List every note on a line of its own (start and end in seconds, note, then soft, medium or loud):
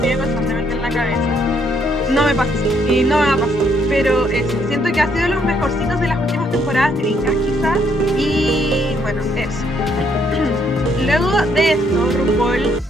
0.00 2.13 D#3 medium
0.00 4.30 D#4 medium
0.00 1.78 C5 medium
0.06 2.16 D#3 medium
0.06 2.16 A#3 medium
0.06 4.30 C5 medium
0.22 1.11 A#3 soft
0.40 0.75 D#4 medium
0.59 1.64 G4 medium
0.76 1.46 D#4 medium
0.94 1.29 A#4 soft
1.12 2.15 A#3 medium
1.12 1.28 A#5 medium
1.30 1.98 A#4 soft
1.30 1.46 G5 soft
1.47 1.82 D#4 soft
1.47 1.80 F5 medium
1.65 2.16 G4 soft
1.83 2.17 D#4 soft
1.83 2.16 D#5 medium
2.00 2.17 A#4 soft
2.17 4.30 G#2 medium
2.17 4.32 G#3 medium
2.17 2.66 A#4 medium
2.36 3.24 D#3 medium
2.54 2.89 G#3 soft
2.65 2.90 G#4 medium
2.72 3.80 C4 soft
2.89 3.62 G#3 medium
2.89 3.39 G4 medium
3.08 3.43 D#4 soft
3.26 4.31 D#3 medium
3.38 3.63 G#4 medium
3.44 4.16 D#4 soft
3.60 3.98 G#3 soft
3.60 4.11 G4 medium
3.81 4.33 C4 soft
3.99 4.34 G#3 soft
4.10 4.34 G#4 medium
4.17 4.34 D#4 soft
4.34 5.79 A#2 medium
4.34 5.77 A#2 medium
4.34 5.79 G3 medium
4.34 5.79 D#4 medium
4.34 6.13 A#4 medium
4.34 6.52 A#4 medium
4.53 5.43 G3 soft
4.71 5.05 A#3 soft
4.90 5.24 G4 soft
5.07 5.78 A#3 soft
5.26 5.60 G4 soft
5.44 5.79 G3 medium
5.44 5.78 G5 medium
5.62 5.80 G4 soft
5.80 6.51 A#2 medium
5.80 6.14 F5 medium
5.99 6.52 F3 soft
6.17 6.53 A#3 soft
6.17 6.51 D5 medium
6.36 6.53 D4 soft
6.54 7.45 C3 medium
6.54 8.69 D#3 medium
6.54 8.69 C4 medium
6.54 8.69 G4 medium
6.54 7.04 A#4 medium
6.72 7.08 G3 soft
6.92 7.26 D#4 medium
7.03 7.26 G#4 medium
7.10 7.62 G3 soft
7.27 7.81 D#4 soft
7.27 7.77 G4 medium
7.46 8.52 C3 soft
7.63 7.99 G3 medium
7.75 7.98 G#4 medium
7.82 8.16 D#4 soft
8.00 8.34 G3 soft
8.00 8.49 G4 medium
8.18 8.70 D#4 soft
8.36 8.70 G3 soft
8.48 8.59 A#4 medium
8.54 8.70 C3 soft
8.71 10.83 C3 medium
8.71 9.59 C3 medium
8.71 10.84 F3 medium
8.71 10.83 D#4 medium
8.71 10.84 G#4 medium
8.71 10.46 C5 medium
8.90 9.24 G#3 soft
9.08 9.41 G#4 soft
9.25 9.78 G#3 soft
9.42 9.96 G#4 soft
9.60 10.66 C3 soft
9.79 10.13 G#3 medium
9.79 9.95 G5 medium
9.97 10.30 G#4 soft
9.97 10.13 F5 medium
10.14 10.48 G#3 medium
10.14 10.47 D#5 medium
10.32 10.84 G#4 soft
10.49 10.84 G#3 soft
10.49 10.83 C5 medium
10.68 10.85 C3 medium
10.84 12.79 A#2 medium
10.84 12.79 G#3 medium
10.84 12.79 D4 medium
10.84 11.35 A#4 medium
10.84 12.79 A#4 medium
11.03 11.90 F3 medium
11.20 11.55 G#3 soft
11.33 11.58 G#4 medium
11.39 11.72 D4 medium
11.56 12.27 G#3 soft
11.56 11.95 G4 medium
11.74 12.09 D4 medium
11.91 12.79 F3 medium
11.91 12.30 F4 medium
12.10 12.45 D4 soft
12.28 12.64 G#3 medium
12.28 12.66 G#4 medium
12.47 12.79 D4 medium
12.65 12.79 G#3 soft
12.65 12.79 A#4 medium